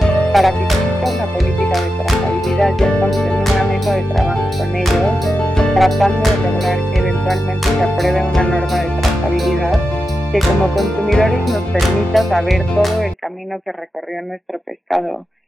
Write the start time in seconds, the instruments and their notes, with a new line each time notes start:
Already playing: string section F4 A4 A5
0.01 fretless electric bass F2, nylon-string guitar F2 C3 F3 A3 C4 A4, string section C5, upright piano D#5, kick
0.09 upright piano D5
0.14 upright piano D#5
0.36 tambourine
0.54 fretless electric bass F2, nylon-string guitar F3 A3 C4 A4
0.70 nylon-string guitar F2 C3 F3 A3 C4 A4, upright piano D5, kick, clap
1.06 nylon-string guitar F3 A3 C4 A4, tambourine
1.40 fretless electric bass F2, upright piano C5, kick
1.58 nylon-string guitar F3 A3 C4 A4
1.75 clap, tambourine
2.09 nylon-string guitar F2 C3 F3 A3 C4 A4, kick, clap
2.26 nylon-string guitar F3 A3 C4 A4
2.44 fretless electric bass F1, nylon-string guitar F3 A3 C4 A4, tambourine
2.60 nylon-string guitar F3 A3 C4 A4
2.78 fretless electric bass G1, nylon-string guitar G2 D3 G3 A#3 D4 A4, string section A#3 G4 A5, kick
2.82 upright piano D5
3.13 nylon-string guitar G3 A#3 D4, tambourine
3.17 nylon-string guitar A4
3.30 fretless electric bass G1, nylon-string guitar G3 A#3 D4 A4
3.47 nylon-string guitar G2, kick, clap
3.49 nylon-string guitar D3 G3 A#3 D4 A4, upright piano G5, clap
3.82 nylon-string guitar G3 A#3 D4 A4, tambourine
4.18 upright piano G5, kick
4.36 nylon-string guitar G3 A#3 D4 A4
4.52 fretless electric bass G1, tambourine
4.87 fretless electric bass F1, nylon-string guitar G2 D3 G3 A#3 D4 A4, upright piano F5, kick, clap
5.04 nylon-string guitar G3 A#3 D4 A4
5.21 fretless electric bass F1, nylon-string guitar G3 A#3 D4 A4, upright piano D#5, tambourine
5.39 nylon-string guitar G3 A#3 D4 A4
5.55 fretless electric bass G1, nylon-string guitar G2 D3 G3 A#3 D4 A4, kick
5.59 upright piano D5
5.91 tambourine
6.08 fretless electric bass G1, nylon-string guitar G3 A#3 D4 A4
6.25 nylon-string guitar G2 D3 G3 A#3 D4 A4, kick, clap
6.59 nylon-string guitar G3 A#3 D4 A4, upright piano C5, tambourine
6.95 fretless electric bass G1, upright piano A#4, kick
7.13 nylon-string guitar G3 A#3 D4
7.30 tambourine
7.64 nylon-string guitar G2 D3 G3 A#3 D4, kick, clap
7.66 nylon-string guitar A4, upright piano F5, clap
7.82 nylon-string guitar G3 A#3 D4 A4
7.99 fretless electric bass D2, nylon-string guitar F3 A3 D4 F4, string section F4 D5, tambourine
8.16 nylon-string guitar A3 D4 F4
8.33 nylon-string guitar D3 F3 A3 D4 F4, upright piano F4, kick
8.52 nylon-string guitar A3 D4 F4
8.68 nylon-string guitar F3 A3 D4 F4, tambourine
8.87 fretless electric bass D2, nylon-string guitar A3 D4 F4
9.04 nylon-string guitar D3 F3 A3 D4 F4, upright piano A4, kick, clap
9.39 nylon-string guitar F3 A3 D4 F4, upright piano C5, tambourine
9.72 upright piano D5, kick
9.91 nylon-string guitar A3 D4 F4
10.08 fretless electric bass D2, tambourine
10.42 fretless electric bass D2, nylon-string guitar D3 F3, upright piano C5, kick, clap
10.44 nylon-string guitar A3 D4 F4, clap
10.59 nylon-string guitar A3 D4 F4
10.77 fretless electric bass D#2, nylon-string guitar F3 A3 D4 F4, upright piano A#4, tambourine
10.94 nylon-string guitar A3 D4 F4
11.11 nylon-string guitar F2 C3 F3 A3 C4 F4, fretless electric bass F2, upright piano A4, string section A4 C5, kick
11.46 nylon-string guitar F3 A3 C4 F4, tambourine
11.65 fretless electric bass F2, nylon-string guitar F3 A3 C4 F4
11.81 nylon-string guitar F2 C3 F3 A3 C4 F4, kick, clap
12.16 nylon-string guitar F3 A3 C4 F4, tambourine
12.51 fretless electric bass F2, kick
12.68 nylon-string guitar F3 A3 C4 F4
12.86 clap, tambourine